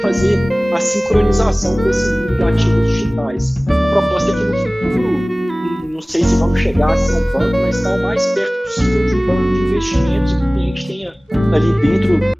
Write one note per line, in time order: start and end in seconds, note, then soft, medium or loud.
0.00 0.86 G3 medium
0.00 0.86 A#3 medium
0.00 0.50 A#4 loud
0.05 0.87 C4 medium
0.05 0.87 F4 medium
0.05 0.11 G4 medium
0.13 0.43 F1 medium
0.13 0.91 A#4 medium
0.50 1.16 C5 loud
1.11 1.55 E1 loud
1.11 1.49 G3 medium
1.11 1.49 D4 medium
1.11 1.50 E4 medium
1.11 1.51 G4 loud
1.11 1.51 B4 medium
1.11 1.50 F#5 medium
1.62 2.16 F#1 medium
1.62 2.34 G3 medium
1.62 2.34 D4 medium
1.62 2.35 E4 medium
1.62 2.35 F#4 medium
1.62 2.35 B4 medium
1.78 2.31 B4 loud
2.28 2.38 B1 medium
2.28 3.37 A#4 medium
2.39 2.93 A1 loud
2.39 2.55 A3 medium
2.39 2.56 C#4 medium
2.39 2.56 E4 medium
2.39 2.57 G4 medium
2.39 2.57 A#4 medium
2.58 3.41 A3 medium
2.58 3.41 C#4 medium
2.58 3.42 E4 medium
2.58 3.42 G4 medium
2.58 3.43 A#4 medium
3.05 3.20 A#1 medium
3.37 3.52 C2 medium
3.56 3.66 C#2 medium
3.67 4.10 D2 loud
3.67 4.04 F#3 medium
3.67 4.05 B3 medium
3.67 4.05 D4 medium
3.67 4.06 E4 medium
3.67 4.06 A4 medium
3.67 4.35 D5 loud
4.18 4.72 A1 medium
4.18 4.64 F#3 medium
4.18 4.64 B3 medium
4.18 4.65 D4 medium
4.18 4.65 E4 medium
4.22 4.26 A#4 medium
4.29 4.69 B4 medium
4.34 4.55 B4 medium
4.53 4.68 C#5 medium
4.66 4.99 A4 medium
4.81 4.96 D2 medium
4.81 5.79 F#3 medium
4.81 5.79 B3 medium
4.81 5.79 D4 medium
4.81 5.80 E4 medium
4.81 4.89 F4 medium
4.91 5.84 F#4 medium
4.96 5.22 A1 medium
4.96 5.29 F#4 medium
5.29 5.51 F#4 medium
5.49 5.80 E4 medium
6.21 6.65 F#1 loud
6.21 6.59 F#3 medium
6.21 6.60 A#3 medium
6.21 6.60 C#4 medium
6.21 6.61 E4 medium
6.21 6.61 A#4 loud
6.73 7.27 E1 medium
6.73 7.19 F#3 medium
6.73 7.19 A#3 medium
6.73 7.20 C#4 medium
6.73 7.20 E4 medium
6.73 7.21 A#4 medium
6.89 7.06 C#5 loud
7.08 7.37 B4 medium
7.37 8.11 A#1 medium
7.37 8.34 F#3 medium
7.37 8.35 A#3 medium
7.37 8.35 C#4 medium
7.37 8.35 E4 medium
7.37 7.51 A#4 medium
7.41 8.36 A#4 medium
7.53 7.70 C#5 loud
7.72 7.86 B4 medium
7.85 8.16 A#4 loud
8.17 8.34 C#5 loud
8.36 8.69 B4 loud
8.68 8.82 A#4 medium
8.77 9.30 B1 loud
8.77 9.15 F#3 medium
8.77 9.15 B3 medium
8.77 9.16 C#4 medium
8.77 9.16 D4 medium
8.77 9.17 A4 medium
8.81 9.15 A4 loud
9.13 9.78 F#4 loud
9.27 9.82 F#1 medium
9.27 9.74 F#3 medium
9.27 9.74 B3 medium
9.27 9.75 C#4 medium
9.27 9.75 D4 medium
9.31 9.36 G4 medium
9.38 9.79 A4 medium
9.77 10.10 E4 medium
9.91 10.67 B1 medium
9.91 10.90 D3 medium
9.91 10.89 F#3 medium
9.91 10.90 B3 medium
9.91 10.91 B4 medium
9.91 10.90 C#5 medium
10.09 10.39 D4 medium
10.40 10.69 C#4 medium
11.30 11.70 G3 medium
11.30 11.71 A3 medium
11.30 11.37 A4 medium
11.34 11.76 A1 loud
11.34 11.71 C4 medium
11.34 11.71 D#4 medium
11.34 11.80 G4 medium
11.34 11.72 A4 medium
11.79 12.20 A4 medium
11.83 12.34 G1 medium
11.83 12.29 G3 medium
11.83 12.30 A3 medium
11.83 12.30 C4 medium
11.83 12.31 D#4 medium
11.83 12.31 A4 medium
12.21 12.34 C5 medium